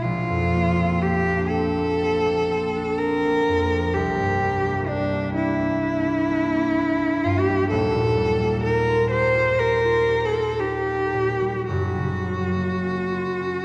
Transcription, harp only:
0.04 A#1
0.30 F2
0.55 A#3
0.79 C4
1.04 A#3
1.28 D4
1.54 C4
1.77 A#3
2.01 C4
2.26 A#3
2.51 C4
2.76 D4
3.00 C4
3.25 A#3
3.48 F2
3.73 A#3
3.96 C2
4.19 G2
4.42 G3
4.65 A#3
4.89 D4
5.12 A#3
5.36 D4
5.59 A#3
5.83 D4
6.07 A#3
6.31 D4
6.55 A#3
6.78 D4
7.02 A#3
7.25 G2
7.49 G3
7.71 D#1 D#2
7.95 A#2
8.17 G3
8.41 A#3
8.64 D#4
8.89 F4
9.11 G4
9.35 F4
9.59 G4
9.85 F4
10.09 G4
10.33 F4
10.59 D#4
10.86 A#3
11.14 A#2
11.41 G3
11.68 F#1 F#2
11.96 C#3
12.25 F#3
12.54 A#3
12.83 C#4
13.12 F4
13.41 C#4

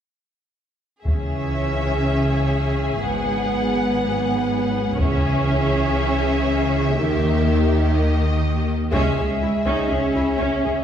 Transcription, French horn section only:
1.05 E3 G#4
3.02 F#3 B4
4.98 E3 G#4
6.95 D#3 G4
8.91 G#4 E5

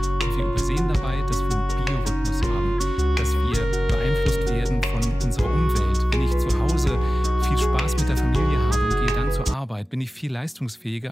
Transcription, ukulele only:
Already playing: C#4 F#4 A#4 C#5
0.21 A#4
0.39 C#5
0.58 C#4
0.76 F#4
0.95 A#4 C#5
1.32 C#4
1.50 F#4
1.69 A#4
1.88 C#5
2.06 C#4
2.43 A#4 C#5
2.80 C#4
2.99 F#4
3.17 A#4
3.36 C#5
3.54 C#4
3.72 F#4
3.91 A#4 C#5
4.28 C#4
4.46 F#4
4.65 A#4
4.83 C#5
5.02 C#4
5.20 F#4
5.38 G#4 B4
5.76 D#4
6.12 G#4
6.31 B4
6.49 D#4
6.69 F#4
6.87 G#4 B4
7.24 D#4
7.42 F#4
7.61 G#4
7.80 B4
7.97 D#4
8.16 F#4
8.35 G#4 B4
8.71 D#4
8.90 F#4
9.09 G#4
9.27 B4
9.46 D#4

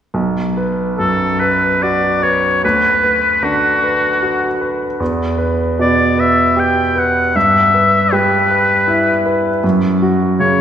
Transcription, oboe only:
0.98 A4
1.40 B4
1.82 D5
2.23 C#5
2.65 B4
3.44 F#4
5.81 D5
6.20 E5
6.60 G5
6.99 F#5
7.36 E5
8.13 B4
10.40 C#5

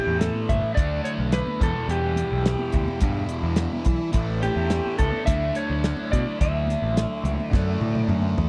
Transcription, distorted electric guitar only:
Already playing: A2 E3 A3
0.75 D3 A3 D4
1.60 E2 B2 E3
4.12 A2 E3
4.16 A3
5.25 D3 A3 D4
7.51 D3 A3 D4

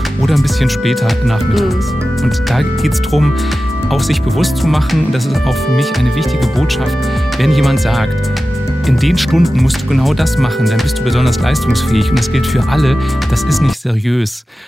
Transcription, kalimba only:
0.49 A3
0.97 A3
1.10 A3
1.41 B3
1.57 E4
1.71 G3
1.88 E3
2.01 C4
2.18 A3
2.92 A3
3.39 A3
3.53 A3
3.83 B3
3.99 E4
4.13 G3
4.30 E3
4.43 C4
4.60 A3
5.35 A3
5.81 A3
6.25 B3
6.42 E4
6.56 G3
6.72 E3
6.86 C4
7.02 A3
7.77 A3
8.23 A3
8.37 A3
8.68 B3
8.84 E4
8.98 G3
9.15 E3
9.28 C4
9.45 A3
10.19 A3
10.66 A3
10.80 A3
11.10 B3
11.26 E4
11.40 G3
11.57 E3
11.70 C4
11.87 A3
12.62 A3
13.09 A3
13.53 B3
13.69 E4

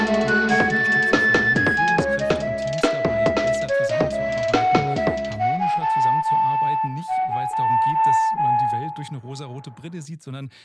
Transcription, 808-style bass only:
Already playing: C#2
0.60 F#1
1.13 F#2
1.24 F#1
1.34 F#1
1.56 F#2
1.66 F#1
1.98 C#2
2.30 C#2
3.05 C#2
3.26 C#2
4.00 C#2
4.75 C#3
4.96 C#2
5.07 C#2

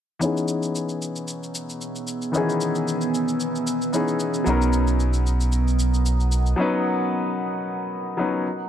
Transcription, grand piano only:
0.19 E3 B3 C#4 D#4
0.25 G#4
2.32 D#3 B3 C#4 D#4
2.37 E3 G#4
3.92 E3 B3 C#4 D#4 G#4
4.44 F#3 B3 C#4 D#4
4.50 A#4
6.56 F#3 B3 C#4 D#4
6.62 B4
8.17 F#3 B3 C#4 D#4 B4

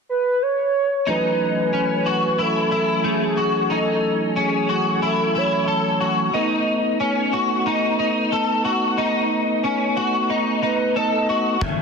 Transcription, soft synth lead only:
0.09 B4
0.42 C#5
1.09 B4
2.42 A4
3.08 G#4
3.73 A4
4.39 G#4
5.05 A4
5.38 C#5
10.64 B4
10.96 D#5
11.64 E5

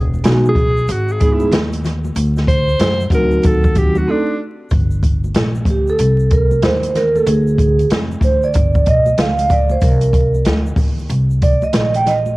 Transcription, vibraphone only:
0.24 G#3 B3 D#4 F#4
1.20 G#3 B3 D#4 G#4
3.11 F#3 C4 D#4 F#4
4.07 A3 C4 D#4 A4
5.70 G4
5.90 A4
6.33 A#4
6.64 C5
6.96 A#4
7.16 A4
7.27 G#4
8.24 C5
8.44 D5
8.88 D#5
9.19 F5
9.52 D5
9.72 C5
9.83 A#4
11.43 D5
11.64 D#5
11.96 G5
12.07 D#5

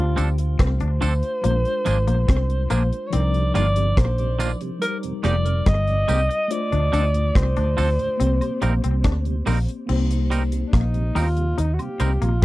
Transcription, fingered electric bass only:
Already playing: D2
0.18 D2
0.60 C2
0.82 D2
1.03 D2
1.45 A#1
1.87 G#1
2.08 A#1
2.29 C2
2.71 A#1
3.14 C2
3.56 G1
3.97 A#1
5.24 F1
5.67 G1
6.09 C2
6.73 D2
6.93 D2
7.36 C2
7.58 D2
7.79 D2
8.21 C2
8.63 A#1
8.84 C2
9.05 D2
9.47 A#1
9.90 C2
10.74 A#1
11.16 D#2
11.59 D#2
12.00 C2
12.22 A#1

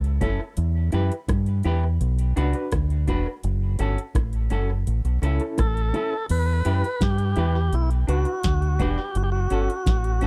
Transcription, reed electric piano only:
0.21 C#4 E4 A4
0.93 E4 G4 B4
1.65 E4 G4 B4
2.36 D4 F#4 B4
2.54 D4 F#4 B4
3.07 D4 F#4 B4
3.79 C#4 F#4 A4
4.51 C#4 F#4 A4
5.22 C#4 E4 A4
5.40 C#4 E4 A4
5.94 C#4 E4 A4
6.65 E4 G4 B4
7.36 E4 G4 B4
8.08 D4 F#4 B4
8.26 F#4 B4
8.79 D4 F#4 B4
9.51 C#4 F#4 A4
10.22 C#4 F#4 A4

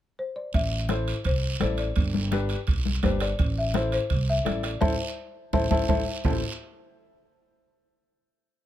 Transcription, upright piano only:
0.89 E4 A4 C5
1.61 E4 A4 D5
2.31 D4 G4 B4
3.03 D4 G4 B4
3.74 E4 A4 C5
4.45 E4 A4 D5
4.81 E4 A4 C5
5.53 E4 A4 C5
5.72 E4 A4 C5
5.89 E4 A4 C5
6.25 E4 A4 C5

